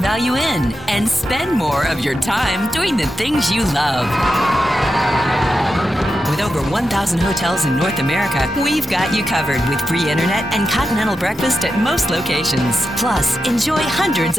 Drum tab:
CC |----------------|----------------|----------------|x---------------|
RD |----------------|----------------|----------------|----b---b---b---|
SD |------------o---|------------o---|----o-------o---|----o-------o---|
T2 |------o----o----|------o----o----|----o------o----|----------------|
FT |o-o---o-o--o--o-|o-o---o-o--o--o-|o-o---o-o--o--o-|----------------|
BD |o---o---o---o---|o---o---o---o---|o---o---o---o---|o-------o-------|

CC |----------------|----------------|
RD |b---b---b---b---|b---b---b---b---|
SD |----o--o----o--o|----o-------o---|
T2 |----------------|----------------|
FT |----------------|----------------|
BD |o-------o-------|o-------o-------|